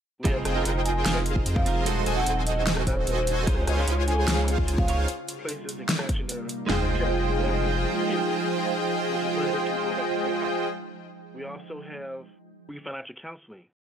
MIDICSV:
0, 0, Header, 1, 7, 480
1, 0, Start_track
1, 0, Key_signature, -4, "minor"
1, 0, Tempo, 402685
1, 300, Time_signature, 4, 2, 24, 8
1, 15417, End_track
2, 0, Start_track
2, 0, Title_t, "Vibraphone"
2, 0, Program_c, 0, 11
2, 1020, Note_on_c, 0, 80, 90
2, 1381, Note_off_c, 0, 80, 0
2, 1860, Note_on_c, 0, 77, 93
2, 1993, Note_off_c, 0, 77, 0
2, 2581, Note_on_c, 0, 78, 90
2, 2714, Note_off_c, 0, 78, 0
2, 2940, Note_on_c, 0, 75, 94
2, 3075, Note_off_c, 0, 75, 0
2, 3420, Note_on_c, 0, 72, 91
2, 3900, Note_off_c, 0, 72, 0
2, 4860, Note_on_c, 0, 80, 91
2, 5221, Note_off_c, 0, 80, 0
2, 5700, Note_on_c, 0, 77, 92
2, 5834, Note_off_c, 0, 77, 0
2, 15417, End_track
3, 0, Start_track
3, 0, Title_t, "Analog polysynth"
3, 0, Program_c, 1, 90
3, 300, Note_on_c, 1, 65, 86
3, 300, Note_on_c, 1, 68, 82
3, 300, Note_on_c, 1, 72, 74
3, 300, Note_on_c, 1, 75, 77
3, 300, Note_on_c, 1, 79, 92
3, 463, Note_off_c, 1, 65, 0
3, 463, Note_off_c, 1, 68, 0
3, 463, Note_off_c, 1, 72, 0
3, 463, Note_off_c, 1, 75, 0
3, 463, Note_off_c, 1, 79, 0
3, 540, Note_on_c, 1, 65, 92
3, 540, Note_on_c, 1, 68, 83
3, 540, Note_on_c, 1, 72, 86
3, 540, Note_on_c, 1, 75, 83
3, 540, Note_on_c, 1, 79, 101
3, 752, Note_off_c, 1, 65, 0
3, 752, Note_off_c, 1, 68, 0
3, 752, Note_off_c, 1, 72, 0
3, 752, Note_off_c, 1, 75, 0
3, 752, Note_off_c, 1, 79, 0
3, 780, Note_on_c, 1, 65, 97
3, 780, Note_on_c, 1, 68, 88
3, 780, Note_on_c, 1, 72, 83
3, 780, Note_on_c, 1, 75, 92
3, 780, Note_on_c, 1, 79, 103
3, 1232, Note_off_c, 1, 65, 0
3, 1232, Note_off_c, 1, 68, 0
3, 1232, Note_off_c, 1, 72, 0
3, 1232, Note_off_c, 1, 75, 0
3, 1232, Note_off_c, 1, 79, 0
3, 1260, Note_on_c, 1, 65, 82
3, 1260, Note_on_c, 1, 68, 76
3, 1260, Note_on_c, 1, 77, 89
3, 1261, Note_on_c, 1, 72, 76
3, 1261, Note_on_c, 1, 75, 76
3, 1712, Note_off_c, 1, 65, 0
3, 1712, Note_off_c, 1, 68, 0
3, 1712, Note_off_c, 1, 72, 0
3, 1712, Note_off_c, 1, 75, 0
3, 1712, Note_off_c, 1, 77, 0
3, 1741, Note_on_c, 1, 65, 91
3, 1741, Note_on_c, 1, 68, 79
3, 1741, Note_on_c, 1, 72, 83
3, 1741, Note_on_c, 1, 75, 78
3, 1741, Note_on_c, 1, 79, 98
3, 1952, Note_off_c, 1, 65, 0
3, 1952, Note_off_c, 1, 68, 0
3, 1952, Note_off_c, 1, 72, 0
3, 1952, Note_off_c, 1, 75, 0
3, 1952, Note_off_c, 1, 79, 0
3, 1981, Note_on_c, 1, 65, 88
3, 1981, Note_on_c, 1, 68, 77
3, 1981, Note_on_c, 1, 72, 83
3, 1981, Note_on_c, 1, 75, 76
3, 1981, Note_on_c, 1, 77, 96
3, 2192, Note_off_c, 1, 65, 0
3, 2192, Note_off_c, 1, 68, 0
3, 2192, Note_off_c, 1, 72, 0
3, 2192, Note_off_c, 1, 75, 0
3, 2192, Note_off_c, 1, 77, 0
3, 2221, Note_on_c, 1, 66, 76
3, 2221, Note_on_c, 1, 69, 73
3, 2221, Note_on_c, 1, 72, 65
3, 2221, Note_on_c, 1, 75, 69
3, 2221, Note_on_c, 1, 84, 84
3, 2432, Note_off_c, 1, 66, 0
3, 2432, Note_off_c, 1, 69, 0
3, 2432, Note_off_c, 1, 72, 0
3, 2432, Note_off_c, 1, 75, 0
3, 2432, Note_off_c, 1, 84, 0
3, 2460, Note_on_c, 1, 69, 92
3, 2461, Note_on_c, 1, 66, 98
3, 2461, Note_on_c, 1, 72, 90
3, 2461, Note_on_c, 1, 75, 92
3, 2461, Note_on_c, 1, 80, 113
3, 2672, Note_off_c, 1, 66, 0
3, 2672, Note_off_c, 1, 69, 0
3, 2672, Note_off_c, 1, 72, 0
3, 2672, Note_off_c, 1, 75, 0
3, 2672, Note_off_c, 1, 80, 0
3, 2701, Note_on_c, 1, 66, 79
3, 2701, Note_on_c, 1, 69, 72
3, 2701, Note_on_c, 1, 72, 79
3, 2701, Note_on_c, 1, 75, 71
3, 2701, Note_on_c, 1, 80, 84
3, 3632, Note_off_c, 1, 66, 0
3, 3632, Note_off_c, 1, 69, 0
3, 3632, Note_off_c, 1, 72, 0
3, 3632, Note_off_c, 1, 75, 0
3, 3632, Note_off_c, 1, 80, 0
3, 3661, Note_on_c, 1, 66, 93
3, 3661, Note_on_c, 1, 69, 88
3, 3661, Note_on_c, 1, 72, 83
3, 3661, Note_on_c, 1, 75, 86
3, 3661, Note_on_c, 1, 80, 102
3, 4112, Note_off_c, 1, 66, 0
3, 4112, Note_off_c, 1, 69, 0
3, 4112, Note_off_c, 1, 72, 0
3, 4112, Note_off_c, 1, 75, 0
3, 4112, Note_off_c, 1, 80, 0
3, 4140, Note_on_c, 1, 65, 83
3, 4140, Note_on_c, 1, 68, 78
3, 4140, Note_on_c, 1, 72, 77
3, 4140, Note_on_c, 1, 73, 76
3, 4140, Note_on_c, 1, 80, 94
3, 4303, Note_off_c, 1, 65, 0
3, 4303, Note_off_c, 1, 68, 0
3, 4303, Note_off_c, 1, 72, 0
3, 4303, Note_off_c, 1, 73, 0
3, 4303, Note_off_c, 1, 80, 0
3, 4380, Note_on_c, 1, 65, 89
3, 4380, Note_on_c, 1, 68, 88
3, 4380, Note_on_c, 1, 72, 82
3, 4380, Note_on_c, 1, 73, 82
3, 4380, Note_on_c, 1, 80, 98
3, 4591, Note_off_c, 1, 65, 0
3, 4591, Note_off_c, 1, 68, 0
3, 4591, Note_off_c, 1, 72, 0
3, 4591, Note_off_c, 1, 73, 0
3, 4592, Note_off_c, 1, 80, 0
3, 4620, Note_on_c, 1, 65, 97
3, 4620, Note_on_c, 1, 68, 87
3, 4620, Note_on_c, 1, 72, 91
3, 4620, Note_on_c, 1, 73, 88
3, 4620, Note_on_c, 1, 80, 112
3, 5071, Note_off_c, 1, 65, 0
3, 5071, Note_off_c, 1, 68, 0
3, 5071, Note_off_c, 1, 72, 0
3, 5071, Note_off_c, 1, 73, 0
3, 5071, Note_off_c, 1, 80, 0
3, 5099, Note_on_c, 1, 73, 78
3, 5100, Note_on_c, 1, 65, 80
3, 5100, Note_on_c, 1, 68, 75
3, 5100, Note_on_c, 1, 72, 79
3, 5100, Note_on_c, 1, 77, 89
3, 5551, Note_off_c, 1, 65, 0
3, 5551, Note_off_c, 1, 68, 0
3, 5551, Note_off_c, 1, 72, 0
3, 5551, Note_off_c, 1, 73, 0
3, 5551, Note_off_c, 1, 77, 0
3, 5580, Note_on_c, 1, 65, 85
3, 5580, Note_on_c, 1, 68, 84
3, 5580, Note_on_c, 1, 72, 86
3, 5580, Note_on_c, 1, 73, 80
3, 5580, Note_on_c, 1, 80, 100
3, 5792, Note_off_c, 1, 65, 0
3, 5792, Note_off_c, 1, 68, 0
3, 5792, Note_off_c, 1, 72, 0
3, 5792, Note_off_c, 1, 73, 0
3, 5792, Note_off_c, 1, 80, 0
3, 5820, Note_on_c, 1, 65, 86
3, 5820, Note_on_c, 1, 68, 78
3, 5820, Note_on_c, 1, 72, 79
3, 5820, Note_on_c, 1, 73, 81
3, 5820, Note_on_c, 1, 77, 99
3, 6031, Note_off_c, 1, 72, 0
3, 6032, Note_off_c, 1, 65, 0
3, 6032, Note_off_c, 1, 68, 0
3, 6032, Note_off_c, 1, 73, 0
3, 6032, Note_off_c, 1, 77, 0
3, 7981, Note_on_c, 1, 65, 83
3, 7981, Note_on_c, 1, 68, 77
3, 7981, Note_on_c, 1, 72, 78
3, 7981, Note_on_c, 1, 75, 78
3, 7981, Note_on_c, 1, 79, 95
3, 12726, Note_off_c, 1, 65, 0
3, 12726, Note_off_c, 1, 68, 0
3, 12726, Note_off_c, 1, 72, 0
3, 12726, Note_off_c, 1, 75, 0
3, 12726, Note_off_c, 1, 79, 0
3, 15417, End_track
4, 0, Start_track
4, 0, Title_t, "Clean electric guitar"
4, 0, Program_c, 2, 27
4, 288, Note_on_c, 2, 55, 95
4, 294, Note_on_c, 2, 60, 85
4, 300, Note_on_c, 2, 63, 79
4, 306, Note_on_c, 2, 65, 81
4, 311, Note_on_c, 2, 68, 102
4, 626, Note_off_c, 2, 55, 0
4, 629, Note_off_c, 2, 60, 0
4, 632, Note_off_c, 2, 63, 0
4, 635, Note_off_c, 2, 65, 0
4, 638, Note_off_c, 2, 68, 0
4, 649, Note_on_c, 2, 60, 89
4, 661, Note_on_c, 2, 63, 94
4, 673, Note_on_c, 2, 65, 94
4, 685, Note_on_c, 2, 70, 110
4, 1946, Note_off_c, 2, 60, 0
4, 1952, Note_off_c, 2, 63, 0
4, 1958, Note_off_c, 2, 65, 0
4, 1963, Note_off_c, 2, 70, 0
4, 1969, Note_on_c, 2, 55, 86
4, 1975, Note_on_c, 2, 60, 78
4, 1981, Note_on_c, 2, 63, 77
4, 1987, Note_on_c, 2, 65, 79
4, 1993, Note_on_c, 2, 70, 96
4, 2186, Note_off_c, 2, 55, 0
4, 2189, Note_off_c, 2, 60, 0
4, 2192, Note_off_c, 2, 63, 0
4, 2195, Note_off_c, 2, 65, 0
4, 2198, Note_off_c, 2, 70, 0
4, 2208, Note_on_c, 2, 56, 100
4, 2214, Note_on_c, 2, 60, 89
4, 2220, Note_on_c, 2, 63, 89
4, 2226, Note_on_c, 2, 66, 91
4, 2232, Note_on_c, 2, 69, 113
4, 2546, Note_off_c, 2, 56, 0
4, 2549, Note_off_c, 2, 60, 0
4, 2552, Note_off_c, 2, 63, 0
4, 2555, Note_off_c, 2, 66, 0
4, 2558, Note_off_c, 2, 69, 0
4, 2570, Note_on_c, 2, 60, 76
4, 2582, Note_on_c, 2, 63, 75
4, 2594, Note_on_c, 2, 66, 75
4, 2606, Note_on_c, 2, 69, 89
4, 4106, Note_off_c, 2, 60, 0
4, 4112, Note_off_c, 2, 63, 0
4, 4118, Note_off_c, 2, 66, 0
4, 4124, Note_off_c, 2, 69, 0
4, 4129, Note_on_c, 2, 56, 90
4, 4134, Note_on_c, 2, 61, 84
4, 4141, Note_on_c, 2, 63, 85
4, 4146, Note_on_c, 2, 65, 79
4, 4153, Note_on_c, 2, 72, 99
4, 4463, Note_off_c, 2, 56, 0
4, 4469, Note_off_c, 2, 61, 0
4, 4472, Note_off_c, 2, 63, 0
4, 4475, Note_off_c, 2, 65, 0
4, 4478, Note_off_c, 2, 72, 0
4, 4478, Note_on_c, 2, 56, 99
4, 4490, Note_on_c, 2, 61, 95
4, 4502, Note_on_c, 2, 63, 89
4, 4514, Note_on_c, 2, 65, 91
4, 5780, Note_off_c, 2, 56, 0
4, 5786, Note_off_c, 2, 61, 0
4, 5792, Note_off_c, 2, 63, 0
4, 5798, Note_off_c, 2, 65, 0
4, 5808, Note_on_c, 2, 56, 86
4, 5814, Note_on_c, 2, 61, 78
4, 5820, Note_on_c, 2, 63, 82
4, 5826, Note_on_c, 2, 65, 76
4, 5832, Note_on_c, 2, 73, 98
4, 6026, Note_off_c, 2, 56, 0
4, 6029, Note_off_c, 2, 61, 0
4, 6032, Note_off_c, 2, 63, 0
4, 6035, Note_off_c, 2, 65, 0
4, 6038, Note_off_c, 2, 73, 0
4, 7944, Note_on_c, 2, 56, 83
4, 7962, Note_on_c, 2, 63, 80
4, 7980, Note_on_c, 2, 65, 84
4, 7997, Note_on_c, 2, 79, 78
4, 8016, Note_on_c, 2, 72, 99
4, 13171, Note_off_c, 2, 56, 0
4, 13188, Note_off_c, 2, 63, 0
4, 13207, Note_off_c, 2, 65, 0
4, 13224, Note_off_c, 2, 79, 0
4, 13242, Note_off_c, 2, 72, 0
4, 15417, End_track
5, 0, Start_track
5, 0, Title_t, "Ambient pad"
5, 0, Program_c, 3, 92
5, 300, Note_on_c, 3, 53, 82
5, 300, Note_on_c, 3, 63, 74
5, 300, Note_on_c, 3, 77, 72
5, 2201, Note_off_c, 3, 53, 0
5, 2201, Note_off_c, 3, 63, 0
5, 2201, Note_off_c, 3, 77, 0
5, 2220, Note_on_c, 3, 66, 92
5, 4121, Note_off_c, 3, 66, 0
5, 4142, Note_on_c, 3, 49, 78
5, 4142, Note_on_c, 3, 65, 94
5, 6042, Note_off_c, 3, 49, 0
5, 6042, Note_off_c, 3, 65, 0
5, 6060, Note_on_c, 3, 48, 83
5, 6060, Note_on_c, 3, 55, 70
5, 6060, Note_on_c, 3, 63, 89
5, 6061, Note_on_c, 3, 58, 73
5, 7961, Note_off_c, 3, 48, 0
5, 7961, Note_off_c, 3, 55, 0
5, 7961, Note_off_c, 3, 58, 0
5, 7961, Note_off_c, 3, 63, 0
5, 7980, Note_on_c, 3, 53, 83
5, 7980, Note_on_c, 3, 56, 87
5, 7980, Note_on_c, 3, 63, 74
5, 7980, Note_on_c, 3, 79, 78
5, 12726, Note_off_c, 3, 53, 0
5, 12726, Note_off_c, 3, 56, 0
5, 12726, Note_off_c, 3, 63, 0
5, 12726, Note_off_c, 3, 79, 0
5, 15417, End_track
6, 0, Start_track
6, 0, Title_t, "Sub bass"
6, 0, Program_c, 4, 38
6, 300, Note_on_c, 4, 29, 90
6, 516, Note_off_c, 4, 29, 0
6, 541, Note_on_c, 4, 29, 91
6, 757, Note_off_c, 4, 29, 0
6, 780, Note_on_c, 4, 29, 102
6, 1236, Note_off_c, 4, 29, 0
6, 1260, Note_on_c, 4, 29, 95
6, 1716, Note_off_c, 4, 29, 0
6, 1741, Note_on_c, 4, 41, 93
6, 1957, Note_off_c, 4, 41, 0
6, 1981, Note_on_c, 4, 29, 98
6, 2221, Note_on_c, 4, 27, 93
6, 2238, Note_off_c, 4, 29, 0
6, 2437, Note_off_c, 4, 27, 0
6, 2461, Note_on_c, 4, 27, 98
6, 2677, Note_off_c, 4, 27, 0
6, 2701, Note_on_c, 4, 27, 102
6, 3637, Note_off_c, 4, 27, 0
6, 3661, Note_on_c, 4, 27, 98
6, 4140, Note_on_c, 4, 37, 92
6, 4158, Note_off_c, 4, 27, 0
6, 4356, Note_off_c, 4, 37, 0
6, 4381, Note_on_c, 4, 37, 97
6, 4597, Note_off_c, 4, 37, 0
6, 4621, Note_on_c, 4, 37, 95
6, 5077, Note_off_c, 4, 37, 0
6, 5101, Note_on_c, 4, 37, 102
6, 5557, Note_off_c, 4, 37, 0
6, 5580, Note_on_c, 4, 37, 96
6, 5796, Note_off_c, 4, 37, 0
6, 5821, Note_on_c, 4, 37, 99
6, 6037, Note_off_c, 4, 37, 0
6, 7980, Note_on_c, 4, 29, 91
6, 9372, Note_off_c, 4, 29, 0
6, 15417, End_track
7, 0, Start_track
7, 0, Title_t, "Drums"
7, 300, Note_on_c, 9, 36, 120
7, 300, Note_on_c, 9, 42, 81
7, 419, Note_off_c, 9, 36, 0
7, 419, Note_off_c, 9, 42, 0
7, 540, Note_on_c, 9, 37, 65
7, 540, Note_on_c, 9, 42, 68
7, 659, Note_off_c, 9, 37, 0
7, 659, Note_off_c, 9, 42, 0
7, 780, Note_on_c, 9, 42, 86
7, 899, Note_off_c, 9, 42, 0
7, 1020, Note_on_c, 9, 42, 61
7, 1139, Note_off_c, 9, 42, 0
7, 1260, Note_on_c, 9, 38, 122
7, 1260, Note_on_c, 9, 42, 85
7, 1379, Note_off_c, 9, 38, 0
7, 1379, Note_off_c, 9, 42, 0
7, 1500, Note_on_c, 9, 42, 68
7, 1619, Note_off_c, 9, 42, 0
7, 1621, Note_on_c, 9, 36, 61
7, 1740, Note_off_c, 9, 36, 0
7, 1740, Note_on_c, 9, 42, 88
7, 1859, Note_off_c, 9, 42, 0
7, 1861, Note_on_c, 9, 36, 109
7, 1980, Note_on_c, 9, 42, 73
7, 1981, Note_off_c, 9, 36, 0
7, 2099, Note_off_c, 9, 42, 0
7, 2220, Note_on_c, 9, 42, 89
7, 2339, Note_off_c, 9, 42, 0
7, 2460, Note_on_c, 9, 42, 68
7, 2579, Note_off_c, 9, 42, 0
7, 2700, Note_on_c, 9, 42, 91
7, 2819, Note_off_c, 9, 42, 0
7, 2939, Note_on_c, 9, 42, 67
7, 3059, Note_off_c, 9, 42, 0
7, 3180, Note_on_c, 9, 38, 127
7, 3180, Note_on_c, 9, 42, 86
7, 3299, Note_off_c, 9, 38, 0
7, 3299, Note_off_c, 9, 42, 0
7, 3301, Note_on_c, 9, 37, 80
7, 3420, Note_off_c, 9, 37, 0
7, 3420, Note_on_c, 9, 36, 62
7, 3420, Note_on_c, 9, 42, 70
7, 3539, Note_off_c, 9, 36, 0
7, 3539, Note_off_c, 9, 42, 0
7, 3660, Note_on_c, 9, 42, 89
7, 3779, Note_off_c, 9, 42, 0
7, 3900, Note_on_c, 9, 42, 73
7, 4019, Note_off_c, 9, 42, 0
7, 4140, Note_on_c, 9, 36, 125
7, 4140, Note_on_c, 9, 42, 81
7, 4259, Note_off_c, 9, 36, 0
7, 4259, Note_off_c, 9, 42, 0
7, 4380, Note_on_c, 9, 37, 59
7, 4380, Note_on_c, 9, 42, 69
7, 4499, Note_off_c, 9, 37, 0
7, 4499, Note_off_c, 9, 42, 0
7, 4620, Note_on_c, 9, 42, 89
7, 4739, Note_off_c, 9, 42, 0
7, 4860, Note_on_c, 9, 42, 61
7, 4979, Note_off_c, 9, 42, 0
7, 5099, Note_on_c, 9, 38, 127
7, 5099, Note_on_c, 9, 42, 88
7, 5219, Note_off_c, 9, 38, 0
7, 5219, Note_off_c, 9, 42, 0
7, 5340, Note_on_c, 9, 42, 69
7, 5459, Note_off_c, 9, 42, 0
7, 5461, Note_on_c, 9, 36, 65
7, 5580, Note_off_c, 9, 36, 0
7, 5580, Note_on_c, 9, 42, 82
7, 5699, Note_off_c, 9, 42, 0
7, 5701, Note_on_c, 9, 36, 120
7, 5820, Note_off_c, 9, 36, 0
7, 5820, Note_on_c, 9, 42, 69
7, 5939, Note_off_c, 9, 42, 0
7, 6059, Note_on_c, 9, 42, 78
7, 6179, Note_off_c, 9, 42, 0
7, 6300, Note_on_c, 9, 42, 70
7, 6419, Note_off_c, 9, 42, 0
7, 6540, Note_on_c, 9, 42, 81
7, 6659, Note_off_c, 9, 42, 0
7, 6779, Note_on_c, 9, 42, 62
7, 6899, Note_off_c, 9, 42, 0
7, 7020, Note_on_c, 9, 38, 124
7, 7020, Note_on_c, 9, 42, 82
7, 7139, Note_off_c, 9, 38, 0
7, 7139, Note_off_c, 9, 42, 0
7, 7141, Note_on_c, 9, 37, 79
7, 7260, Note_off_c, 9, 37, 0
7, 7260, Note_on_c, 9, 36, 64
7, 7260, Note_on_c, 9, 42, 66
7, 7379, Note_off_c, 9, 36, 0
7, 7379, Note_off_c, 9, 42, 0
7, 7499, Note_on_c, 9, 42, 81
7, 7619, Note_off_c, 9, 42, 0
7, 7740, Note_on_c, 9, 42, 68
7, 7859, Note_off_c, 9, 42, 0
7, 7980, Note_on_c, 9, 38, 102
7, 7980, Note_on_c, 9, 43, 104
7, 7980, Note_on_c, 9, 46, 92
7, 8099, Note_off_c, 9, 38, 0
7, 8099, Note_off_c, 9, 43, 0
7, 8099, Note_off_c, 9, 46, 0
7, 15417, End_track
0, 0, End_of_file